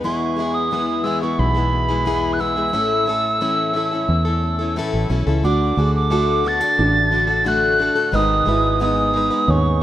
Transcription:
0.03 fingered electric bass E1, steel-string acoustic guitar E2 E3 G#3 B3 E4 G#4, tin whistle C#6
0.36 steel-string acoustic guitar G#3 B3 E4 G#4
0.54 tin whistle D#6
0.71 steel-string acoustic guitar E2 E3 G#3 B3 E4 G#4
1.04 steel-string acoustic guitar G#3 B3 E4 G#4, tin whistle E6
1.21 steel-string acoustic guitar G#3 B3 E4 G#4, tin whistle C#6
1.39 fingered electric bass B1, steel-string acoustic guitar B2, tin whistle B5
1.54 steel-string acoustic guitar G#3 B3 E4 G#4
1.73 steel-string acoustic guitar B3
1.89 steel-string acoustic guitar G#3 B3 E4 G#4
2.05 steel-string acoustic guitar E2 E3 G#3 B3 E4 G#4
2.33 tin whistle F#6
2.39 steel-string acoustic guitar G#3 B3 E4 G#4, tin whistle E6
2.56 steel-string acoustic guitar G#3 B3 E4 G#4
2.72 fingered electric bass A1, steel-string acoustic guitar A2 A3 C#4 E4 A4
3.06 steel-string acoustic guitar A3 C#4 E4 A4
3.41 steel-string acoustic guitar A2 E3 A3 C#4 E4 A4
3.74 steel-string acoustic guitar A3 C#4 E4 A4
3.91 steel-string acoustic guitar C#4 E4 A4
4.09 fingered electric bass E2, steel-string acoustic guitar E2
4.25 steel-string acoustic guitar C#4 E4 A4
4.44 steel-string acoustic guitar A3
4.59 steel-string acoustic guitar C#4 E4 A4
4.76 steel-string acoustic guitar A2 E3 A3 C#4 E4 A4
4.94 fingered electric bass A1
5.09 fingered electric bass B1, steel-string acoustic guitar A3 C#4 E4 A4
5.27 fingered electric bass C#2, steel-string acoustic guitar C#4 E4 A4
5.44 fingered electric bass D2, steel-string acoustic guitar D3 D4 F#4 A4, upright piano F#4, tin whistle D6
5.76 fingered electric bass D2, steel-string acoustic guitar D3 D4 F#4 A4, upright piano G#4
5.96 tin whistle D6
6.10 steel-string acoustic guitar D3 A3 D4 F#4 A4, upright piano F#4
6.44 steel-string acoustic guitar D3 B3 D4 F#4 A4, tin whistle A6
6.60 steel-string acoustic guitar D4 F#4 A4
6.78 fingered electric bass A1, steel-string acoustic guitar A2, upright piano D4
7.11 steel-string acoustic guitar D3 D4 F#4 A4
7.27 steel-string acoustic guitar D4 F#4 A4
7.44 steel-string acoustic guitar D3 A3 D4 F#4 A4, tin whistle F#6
7.78 steel-string acoustic guitar D3 D4 F#4 A4
7.96 steel-string acoustic guitar D4 F#4 A4
8.12 fingered electric bass G#1, steel-string acoustic guitar G#2 D#3 G#3 B3 D#4 G#4 B4, upright piano D#4, tin whistle D#6
8.45 fingered electric bass G#1, steel-string acoustic guitar G#3 B3 D#4 B4, upright piano E4
8.80 steel-string acoustic guitar G#2 D#3 G#3 B3 D#4 G#4 B4, upright piano D#4, tin whistle D#6
9.14 steel-string acoustic guitar G#3 B3 D#4 B4
9.30 steel-string acoustic guitar G#3 B3 D#4 B4
9.47 fingered electric bass D#2, steel-string acoustic guitar G#2, upright piano C#4, tin whistle C#6

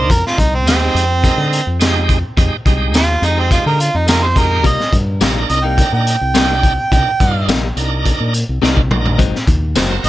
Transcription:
Already playing: harmonica C5
0.10 fingered electric bass F2, harmonica A#4, kick, closed hi-hat
0.27 harmonica F4, snare
0.38 fingered electric bass C2, harmonica D#4, kick, closed hi-hat
0.54 harmonica C4
0.66 fingered electric bass D#2, tonewheel organ G#3 D#4 G4, harmonica C4, snare, closed hi-hat, tambourine
0.95 fingered electric bass F2, closed hi-hat
1.22 tonewheel organ G#3 D#4 A#4, kick, closed hi-hat
1.37 fingered electric bass D3
1.53 closed hi-hat
1.67 fingered electric bass F2
1.80 tonewheel organ G#3 D#4 G4, snare, closed hi-hat, tambourine
2.09 kick, closed hi-hat
2.37 fingered electric bass F2, tonewheel organ G#3 D#4 G4, kick, closed hi-hat
2.66 fingered electric bass C2, tonewheel organ G#3 D#4 G4, kick, closed hi-hat
2.93 fingered electric bass D#2, harmonica F4, snare, closed hi-hat, tambourine
3.22 fingered electric bass F2, tonewheel organ G#3 D#4 G4, harmonica D#4, closed hi-hat
3.40 harmonica C4
3.51 harmonica F4, kick, closed hi-hat
3.66 fingered electric bass D3, harmonica A#4
3.80 harmonica F4, closed hi-hat
3.94 fingered electric bass F2, harmonica D#4
4.07 tonewheel organ G#3 D#4 F4, harmonica A#4, snare, closed hi-hat, tambourine
4.23 harmonica C5
4.34 tonewheel organ G#3 D#4 G4, harmonica A#4, kick, closed hi-hat
4.64 fingered electric bass C2, clean electric guitar C3 G3 A#3 D#4, harmonica D#5, kick, closed hi-hat
4.80 snare
4.93 fingered electric bass G2, kick, closed hi-hat
5.20 fingered electric bass A#1, clean electric guitar C3 G3 A#3 D#4, tonewheel organ D4 D#4 A#4, snare, closed hi-hat, tambourine
5.49 fingered electric bass C2, harmonica D#5, closed hi-hat
5.64 clean electric guitar G3 A#3 D#4, harmonica G5
5.77 tonewheel organ D4 D#4 A#4, kick, closed hi-hat
5.93 fingered electric bass A#2, harmonica G5
6.07 closed hi-hat
6.21 fingered electric bass C2
6.34 clean electric guitar C3 G3 A#3 D#4, tonewheel organ D4 D#4 G4, snare, closed hi-hat, tambourine
6.63 kick, closed hi-hat
6.92 fingered electric bass C2, tonewheel organ D4 D#4 A#4, harmonica G5, kick, closed hi-hat
7.20 fingered electric bass G2, tonewheel organ D4 D#4 F4, kick, closed hi-hat
7.48 fingered electric bass A#1, clean electric guitar C3 G3 A#3 D#4, snare, closed hi-hat, tambourine
7.76 fingered electric bass C2, tonewheel organ D4 D#4 A#4, closed hi-hat
8.05 kick, closed hi-hat
8.20 fingered electric bass A#2
8.34 closed hi-hat
8.49 fingered electric bass C2
8.62 fingered electric bass C2, clean electric guitar C3 G3 A#3 D#4, tonewheel organ D4 D#4 F4, snare
8.77 kick
8.91 fingered electric bass A#1, tonewheel organ D4 D#4 A#4, mid tom
9.06 floor tom
9.18 fingered electric bass G#1, clean electric guitar G#2 F#3 C4 D#4, kick, closed hi-hat
9.35 snare
9.47 fingered electric bass D#2, kick, closed hi-hat
9.75 fingered electric bass F#1, clean electric guitar G#2 F#3 C4 D#4, tonewheel organ C4 F#4 A#4, snare, closed hi-hat, tambourine
10.04 fingered electric bass G#1, closed hi-hat

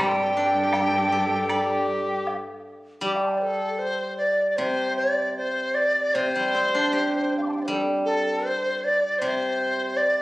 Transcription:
Already playing: guzheng C3 G3
0.00 cello G2, dizi G5, high woodblock
0.07 erhu A4
0.15 erhu G4
0.23 erhu A4
0.32 erhu G4
0.37 guzheng D4, erhu A4
0.46 erhu G4
0.52 erhu A4
0.64 erhu G4
0.71 guzheng G4, erhu A4, high woodblock, low woodblock
0.80 erhu G4
0.88 erhu A4
0.97 erhu G4
1.04 erhu A4
1.11 erhu G4, guzheng A4
1.18 erhu A4
1.26 erhu G4
1.35 erhu A4
1.43 erhu G4
1.49 erhu A4, guzheng D5, high woodblock
1.61 erhu G4
2.27 low woodblock
3.01 guzheng G3, dizi G4
3.15 dizi F5 D6
3.23 dizi A5 C6
3.28 dizi G5
3.33 dizi D5 F5
3.39 dizi A4 C5
3.78 dizi C5
4.17 dizi D5
4.50 dizi D5
4.56 guzheng C3, dizi C5
4.97 dizi D5
5.36 dizi C5
5.74 dizi D5
6.14 guzheng C3, dizi C5
6.36 guzheng G3
6.55 guzheng C4
6.75 guzheng D4
6.93 guzheng G4
7.37 dizi F5
7.42 dizi C6 D6
7.48 dizi G5 A5
7.56 dizi F5
7.61 dizi C5 D5
7.67 guzheng G3, dizi G4 A4
8.05 dizi A4
8.45 dizi C5
8.83 dizi D5
9.18 guzheng C3, dizi C5
9.96 dizi D5

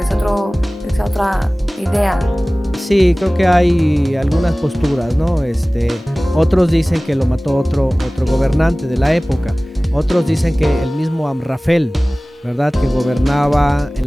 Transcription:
Already playing: fm electric piano C4 G4 A#4 F5 G5 G#5 C6
0.02 analog synth bass G1, closed hi-hat
0.10 analog synth bass F1, fm electric piano G#3 D#4 F4 C5, kick, closed hi-hat
0.28 closed hi-hat
0.37 closed hi-hat
0.54 analog synth bass G#1, kick, closed hi-hat
0.63 snare, closed hi-hat
0.80 analog synth bass F1, closed hi-hat
0.89 analog synth bass F1, kick, closed hi-hat
1.06 kick, closed hi-hat
1.16 analog synth bass F1, closed hi-hat
1.33 analog synth bass F1, closed hi-hat
1.42 kick, closed hi-hat
1.59 analog synth bass F1, closed hi-hat
1.68 snare, closed hi-hat
1.86 analog synth bass F2, fm electric piano C5 F5, closed hi-hat
1.95 fm electric piano D#5 G#5, kick, closed hi-hat
2.12 analog synth bass G1, fm electric piano C5 F5, closed hi-hat
2.21 analog synth bass G#1, fm electric piano G#3 B3 G4 A#4, kick, closed hi-hat
2.28 fm electric piano C4
2.38 closed hi-hat
2.47 kick, closed hi-hat
2.64 analog synth bass A#1, closed hi-hat
2.74 snare, closed hi-hat
2.91 analog synth bass C2, closed hi-hat
3.00 analog synth bass C2, kick, closed hi-hat
3.17 snare, closed hi-hat
3.26 analog synth bass D#2, fm electric piano G3 C#4 F4 C5, closed hi-hat, high tom
3.43 analog synth bass F2, closed hi-hat
3.52 analog synth bass C#2, closed hi-hat, mid tom
3.69 analog synth bass D#2, closed hi-hat, mid tom
3.79 analog synth bass F2, closed hi-hat, mid tom
3.96 analog synth bass D#2, closed hi-hat
4.05 closed hi-hat, floor tom
4.22 analog synth bass C#2, closed hi-hat, floor tom
4.31 analog synth bass C#2, fm electric piano A#3 D#4 F4 C#5, kick, closed hi-hat, crash
4.48 closed hi-hat
4.58 closed hi-hat
4.75 analog synth bass D#2, kick, closed hi-hat
4.84 snare, clap, closed hi-hat
5.01 analog synth bass C#2, closed hi-hat
5.10 analog synth bass C#2, kick, closed hi-hat
5.27 kick, closed hi-hat
5.37 analog synth bass C#2, closed hi-hat
5.54 analog synth bass C#2, closed hi-hat
5.63 kick, closed hi-hat
5.80 analog synth bass C#2, closed hi-hat
5.90 snare, clap, closed hi-hat
6.06 analog synth bass C#3, closed hi-hat
6.15 analog synth bass D#2, fm electric piano G3 C#4 F4 B4, kick, open hi-hat
6.24 fm electric piano C5
6.33 closed hi-hat
6.42 kick, closed hi-hat
6.60 closed hi-hat
6.69 kick, closed hi-hat
6.86 analog synth bass F2, closed hi-hat
6.95 snare, clap, closed hi-hat
7.12 analog synth bass G2, closed hi-hat
7.21 analog synth bass G2, kick, closed hi-hat
7.38 closed hi-hat
7.48 analog synth bass D#2, fm electric piano G3 C#4 F4 C5, closed hi-hat
7.65 analog synth bass D#2, closed hi-hat
7.74 kick, closed hi-hat
7.91 analog synth bass F2, kick, closed hi-hat
8.00 analog synth bass D#2, snare, clap, closed hi-hat
8.18 analog synth bass D#2, closed hi-hat
8.26 analog synth bass G#1, fm electric piano G#3 B3 F4 A#4, open hi-hat
8.33 fm electric piano C4
8.44 closed hi-hat
8.53 kick, closed hi-hat
8.70 closed hi-hat
8.79 closed hi-hat
8.96 analog synth bass G#1, kick, closed hi-hat
9.05 snare, clap, closed hi-hat
9.22 analog synth bass A#1, closed hi-hat
9.32 analog synth bass A#1, kick, closed hi-hat
9.48 kick, closed hi-hat
9.58 analog synth bass G#1, closed hi-hat
9.75 analog synth bass G#1, closed hi-hat
9.84 kick, closed hi-hat
10.01 analog synth bass G#1, closed hi-hat
10.10 fm electric piano G#3 B3 F4 A#4, snare, clap, closed hi-hat
10.17 fm electric piano C4
10.28 analog synth bass G#2, closed hi-hat
10.37 kick, open hi-hat
10.54 analog synth bass A#1, closed hi-hat
10.62 analog synth bass C2, fm electric piano G3 C4 F4 A#4, kick, snare, crash
11.95 analog synth bass C2, kick, snare, crash
12.73 analog synth bass F1, fm electric piano G#3 C4 D#4 F4 C5, kick, closed hi-hat, crash
12.91 closed hi-hat
13.00 closed hi-hat, tambourine
13.17 analog synth bass G#1, kick, closed hi-hat
13.26 snare, clap, closed hi-hat, tambourine
13.43 analog synth bass F1, closed hi-hat
13.53 analog synth bass F1, kick, closed hi-hat, tambourine
13.70 kick, closed hi-hat
13.79 analog synth bass F1, closed hi-hat, tambourine
13.96 analog synth bass F1, closed hi-hat

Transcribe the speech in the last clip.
es otro, esa otra idea. Sí, creo que hay algunas posturas, ¿no? Este, otros dicen que lo mató otro, otro gobernante de la época. Otros dicen que el mismo Amrafel, ¿verdad? Que gobernaba en